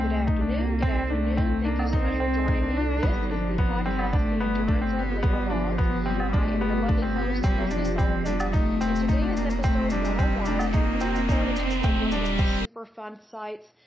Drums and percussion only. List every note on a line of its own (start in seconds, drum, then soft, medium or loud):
0.28 kick medium
0.83 kick medium
1.38 kick medium
1.79 low woodblock medium
1.93 kick medium
2.48 kick loud
3.03 kick medium
3.58 kick medium
3.99 low woodblock medium
4.13 kick loud
4.69 kick loud
5.24 kick loud
5.79 kick medium
6.20 low woodblock medium
6.34 kick loud
6.89 kick loud
7.43 kick loud
7.43 shaker soft
7.71 shaker medium
7.85 shaker medium
7.99 kick medium
7.99 shaker soft
8.26 shaker medium
8.40 low woodblock medium
8.40 shaker medium
8.54 kick loud
8.54 shaker soft
8.81 shaker medium
8.95 shaker medium
9.09 kick loud
9.09 shaker soft
9.37 shaker medium
9.50 shaker medium
9.63 kick loud
9.63 shaker soft
9.90 shaker medium
10.05 shaker medium
10.19 kick medium
10.19 shaker soft
10.45 shaker medium
10.59 low woodblock medium
10.59 shaker medium
10.73 kick loud
10.73 shaker soft
11.00 shaker medium
11.16 shaker soft
11.29 kick medium
11.29 shaker medium
11.56 shaker medium
11.70 shaker medium
11.83 kick loud
11.83 shaker soft
12.11 shaker medium
12.25 shaker medium
12.39 kick medium
12.39 shaker soft